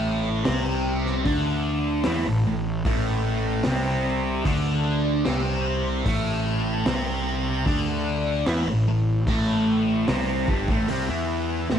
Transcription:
0.00 0.43 A1 loud
0.00 0.44 A2 medium
0.00 0.45 A3 medium
0.44 1.23 C2 loud
0.44 1.24 C3 medium
0.44 1.25 C4 medium
0.44 snare loud
0.44 open hi-hat medium
1.06 snare soft
1.25 2.02 D2 medium
1.25 2.04 D3 medium
1.25 2.05 D4 loud
1.25 kick loud
1.25 open hi-hat medium
2.04 2.25 E2 loud
2.04 2.25 E3 medium
2.04 2.25 E4 loud
2.04 snare loud
2.04 open hi-hat medium
2.25 2.45 A1 medium
2.25 2.45 A2 medium
2.45 2.83 A1 medium
2.45 2.79 A2 medium
2.85 3.62 A1 medium
2.85 3.65 A2 medium
2.85 3.65 A3 loud
2.85 kick loud
2.85 open hi-hat medium
3.64 4.43 C2 medium
3.64 4.45 C3 medium
3.64 4.45 C4 medium
3.64 snare loud
3.64 open hi-hat medium
4.45 5.22 D2 loud
4.45 5.25 D3 medium
4.45 5.25 D4 loud
4.45 kick loud
4.45 open hi-hat medium
5.25 6.03 C2 medium
5.25 6.04 C3 medium
5.25 6.05 C4 loud
5.25 snare loud
5.25 open hi-hat medium
6.05 6.82 A1 medium
6.05 6.85 A2 medium
6.05 6.85 A3 loud
6.05 kick loud
6.05 open hi-hat medium
6.86 7.63 C2 medium
6.86 7.66 C3 medium
6.86 7.66 C4 loud
6.86 snare loud
6.86 open hi-hat medium
7.66 8.43 D2 loud
7.66 8.46 D3 medium
7.66 8.46 D4 loud
7.66 kick loud
7.66 open hi-hat medium
8.46 8.66 E2 loud
8.46 8.66 E3 medium
8.46 8.66 E4 medium
8.46 snare loud
8.46 open hi-hat medium
8.66 8.86 A1 medium
8.66 8.87 A2 medium
8.87 9.25 A1 medium
8.87 9.20 A2 medium
9.27 10.04 A1 loud
9.27 10.07 A2 medium
9.27 10.08 A3 loud
9.27 kick loud
9.27 open hi-hat medium
10.08 10.46 C2 medium
10.08 10.47 C3 medium
10.08 10.48 C4 loud
10.08 snare loud
10.08 open hi-hat medium
10.48 10.67 G1 medium
10.48 10.67 G2 medium
10.48 10.68 G3 loud
10.48 kick loud
10.68 10.88 A1 medium
10.68 10.88 A2 medium
10.68 10.89 A3 medium
10.68 kick loud
10.68 snare soft
10.88 11.08 C2 medium
10.88 11.08 C3 medium
10.88 11.08 C4 medium
10.88 open hi-hat medium
11.09 11.66 E2 medium
11.09 11.68 E3 medium
11.09 11.69 E4 loud
11.70 11.78 A1 medium
11.70 11.78 A2 medium
11.70 11.78 A3 loud
11.70 snare medium

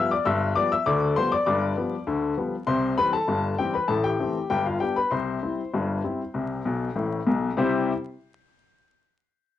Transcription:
0.00 0.12 F3 medium
0.00 0.12 G3 medium
0.00 0.13 B3 medium
0.00 0.10 E6 loud
0.11 0.26 D5 medium
0.11 0.26 D6 loud
0.25 0.52 G1 medium
0.25 0.51 G2 loud
0.25 0.54 E5 medium
0.25 0.54 E6 loud
0.56 0.73 F3 medium
0.56 0.73 G3 medium
0.56 0.73 B3 medium
0.56 0.71 D5 medium
0.56 0.71 D6 loud
0.72 0.86 E5 medium
0.72 0.87 E6 loud
0.86 1.12 D2 medium
0.86 1.12 D3 medium
0.86 1.15 D5 medium
0.86 1.15 D6 loud
1.16 1.34 F3 medium
1.16 1.34 G3 medium
1.16 1.34 B3 medium
1.16 1.31 C5 medium
1.16 1.32 C6 loud
1.32 1.46 D5 medium
1.32 1.45 D6 loud
1.46 1.72 G1 medium
1.46 1.72 G2 medium
1.46 2.04 D5 medium
1.46 1.95 D6 loud
1.77 1.93 F3 medium
1.77 1.94 G3 medium
1.77 1.94 B3 medium
2.07 2.33 D2 medium
2.07 2.33 D3 medium
2.37 2.54 F3 medium
2.37 2.54 G3 medium
2.37 2.54 B3 medium
2.67 2.93 C2 medium
2.67 2.93 C3 medium
2.67 2.96 C5 medium
2.67 2.91 C6 loud
2.98 3.14 E3 medium
2.98 3.15 G3 medium
2.98 3.15 C4 medium
2.98 3.12 B4 medium
2.98 3.13 B5 loud
3.13 3.56 A4 medium
3.13 3.56 A5 loud
3.28 3.54 G1 medium
3.28 3.54 G2 medium
3.59 3.76 E3 medium
3.59 3.76 G3 medium
3.59 3.76 C4 medium
3.59 3.73 G4 medium
3.59 3.74 G5 medium
3.74 3.89 B4 medium
3.74 3.89 B5 medium
3.88 4.15 A1 medium
3.88 4.15 A2 medium
3.88 4.03 A4 medium
3.88 4.04 A5 medium
4.04 4.47 G4 medium
4.04 4.48 G5 loud
4.19 4.36 E3 medium
4.19 4.37 A3 soft
4.19 4.37 C4 medium
4.50 4.76 G1 medium
4.50 4.76 G2 medium
4.50 4.65 G4 medium
4.50 4.65 G5 medium
4.66 4.80 F4 medium
4.66 4.81 F5 medium
4.80 4.98 G3 soft
4.80 4.98 B3 soft
4.80 4.98 D4 medium
4.80 4.95 G4 medium
4.80 4.96 G5 medium
4.96 5.11 B4 medium
4.96 5.12 B5 medium
5.11 5.38 C2 medium
5.11 5.38 C3 medium
5.11 7.23 C5 medium
5.11 7.22 C6 medium
5.42 5.59 G3 soft
5.42 5.60 C4 medium
5.42 5.60 E4 medium
5.73 6.00 G1 medium
5.73 6.00 G2 medium
6.04 6.21 G3 soft
6.04 6.21 C4 soft
6.04 6.21 E4 medium
6.34 6.60 C2 medium
6.34 6.60 C3 medium
6.65 6.88 B1 medium
6.65 6.88 B2 medium
6.96 7.19 A1 medium
6.96 7.19 A2 medium
7.26 7.49 B1 medium
7.26 7.49 B2 medium
7.57 7.91 C3 loud
7.57 7.91 G3 medium
7.57 7.91 E4 medium
7.57 7.91 G4 medium
7.57 7.92 C5 medium
7.57 7.92 E5 medium

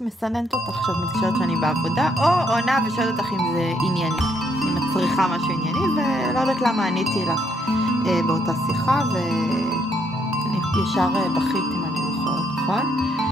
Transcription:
0.53 1.56 A2 medium
0.53 0.82 C6 loud
0.74 1.76 C3 medium
0.84 0.94 E6 medium
0.94 1.75 E3 medium
0.94 1.13 C6 medium
1.14 1.54 A3 medium
1.14 1.33 B5 medium
1.35 2.37 B3 medium
1.35 1.54 C6 medium
1.55 2.57 A3 medium
1.55 1.74 B5 medium
1.76 2.56 E3 medium
1.76 2.14 C6 medium
1.96 2.36 C3 medium
2.17 3.19 A2 medium
2.17 2.45 C6 loud
2.37 3.39 C3 medium
2.47 2.57 E6 medium
2.58 3.38 E3 medium
2.58 2.76 C6 medium
2.78 3.18 A3 medium
2.78 2.97 B5 medium
2.98 3.80 B3 medium
2.98 3.17 C6 medium
3.19 3.80 A3 medium
3.19 3.38 B5 medium
3.39 3.80 E3 medium
3.39 3.77 A5 medium
3.59 3.80 C3 medium
3.80 4.82 D3 medium
3.80 4.09 C6 loud
4.01 5.02 F3 medium
4.11 4.20 E6 medium
4.21 5.01 A3 medium
4.21 4.40 D6 loud
4.41 4.81 C4 medium
4.41 4.60 B5 medium
4.62 5.64 D4 medium
4.62 4.80 C6 loud
4.82 5.84 C4 medium
4.82 5.01 B5 medium
5.02 5.83 A3 medium
5.02 5.41 C6 medium
5.23 5.62 F3 medium
5.43 6.45 D3 medium
5.43 5.72 C6 medium
5.63 6.66 F3 medium
5.74 5.83 D6 medium
5.84 6.65 A3 medium
5.84 6.03 C6 medium
6.04 6.44 C4 medium
6.04 6.23 B5 medium
6.25 7.07 D4 medium
6.25 6.44 C6 medium
6.45 7.06 C4 medium
6.45 6.64 B5 medium
6.66 7.06 A3 medium
6.66 7.04 A5 medium
6.86 7.06 F3 medium
7.06 8.09 A2 medium
7.06 7.35 C6 loud
7.27 8.29 C3 medium
7.37 7.47 E6 medium
7.47 8.28 E3 medium
7.47 7.66 C6 medium
7.67 8.07 A3 medium
7.67 7.86 B5 medium
7.88 8.90 B3 medium
7.88 8.07 C6 medium
8.08 9.11 A3 medium
8.08 8.27 B5 medium
8.29 9.09 E3 loud
8.29 8.67 C6 medium
8.49 8.89 C3 medium
8.69 9.72 A2 medium
8.69 8.98 C6 loud
8.90 9.92 C3 medium
9.00 9.10 E6 medium
9.11 9.91 E3 medium
9.11 9.29 C6 medium
9.31 9.71 A3 medium
9.31 9.50 B5 medium
9.51 10.33 B3 medium
9.51 9.70 C6 medium
9.72 10.33 A3 medium
9.72 9.91 B5 medium
9.92 10.33 E3 medium
9.92 10.30 A5 medium
10.12 10.33 C3 medium
10.33 11.35 D3 medium
10.33 10.62 C6 loud
10.54 11.56 F3 medium
10.64 10.73 E6 medium
10.74 11.54 A3 medium
10.74 10.93 D6 medium
10.94 11.34 C4 medium
10.94 11.13 B5 medium
11.15 12.17 D4 medium
11.15 11.34 C6 medium
11.35 12.37 C4 medium
11.35 11.54 B5 medium
11.55 12.36 A3 medium
11.55 11.94 C6 medium
11.76 12.15 F3 medium
11.96 12.98 D3 medium
11.96 12.25 C6 loud
12.16 13.19 F3 medium
12.27 12.36 D6 medium
12.37 13.17 A3 medium
12.37 12.56 C6 medium
12.57 12.97 C4 loud
12.57 12.76 B5 medium
12.78 13.31 D4 medium
12.78 12.97 C6 medium
12.98 13.31 C4 medium
12.98 13.17 B5 medium
13.19 13.31 A3 loud
13.19 13.31 A5 medium

